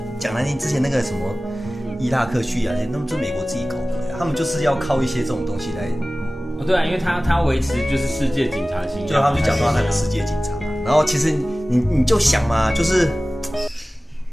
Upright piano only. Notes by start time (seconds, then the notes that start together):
Already playing: A#2
0.00 G#3
0.19 A#3
0.41 A#2
0.61 G#3
0.81 A#3
1.03 G#3
1.23 A#3
1.43 G#3
1.64 A#2
1.86 G#3
2.07 A#3
2.26 B2
2.48 F#3
2.68 B3
2.88 F#4
3.10 D#4
3.30 F#3
3.52 B2
3.72 F#3
3.92 B3
4.14 F#4
4.34 D#4
4.55 F#3
4.75 D#2
4.97 A#2
5.18 D#3
5.38 A#3
5.80 A#2
6.01 D#2
6.21 A#2
6.41 D#3
6.62 A#3
6.83 G3
7.05 A#2
7.27 C#3
7.67 G#3
8.09 E4
8.52 G#4
8.93 G#3
9.35 E4
9.77 G#3
10.18 D#4
10.60 G#3
11.01 D#4
11.43 G#3
11.85 D#4
12.27 C#3
12.67 G#3
13.09 F#4
13.52 G#4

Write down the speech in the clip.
讲来，你之前那个什么伊拉克、叙利亚那些，那么就美国自己搞鬼啊，他们就是要靠一些这种东西来。哦，对啊，因为他他维持就是世界警察的形象，就他们就讲说他们世界警察。然后其实你你就想嘛，就是